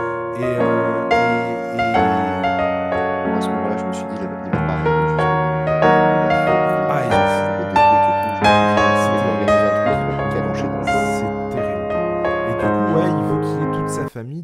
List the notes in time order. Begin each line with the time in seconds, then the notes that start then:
Already playing: A#2 F4 A#4 C#5
0.42 D#5
0.58 F3 A#3 C#4 F4 A#4 C#5
1.11 A#4 C#5 F5
1.79 F5
1.94 F#2 A4 C#5 F#5
2.44 F5
2.59 D#5
2.92 F#4 A4 C#5
3.25 F#3 A3 C#4
4.53 D#2
4.86 A#4
5.19 F#4 A#4 C#5
5.67 D#5
5.82 F#3 A#3 D#4 F#4 A#4 C#5
6.30 F5
6.47 F#4 A#4 D#5
7.10 G2 A#4 D5 G5
7.76 D5 A5
8.41 G#2 C5 D#5 G#5
8.77 C#5
9.48 D#5
9.86 C#2 G#4 F5
10.19 C#5
10.24 G#2
10.59 C#3
10.87 F5
10.94 G#3
11.57 D#5
11.90 D#5
11.95 F3
12.25 C#5
12.59 G#2 C5
12.63 D#4
12.95 D#3
13.29 G#3
13.61 C4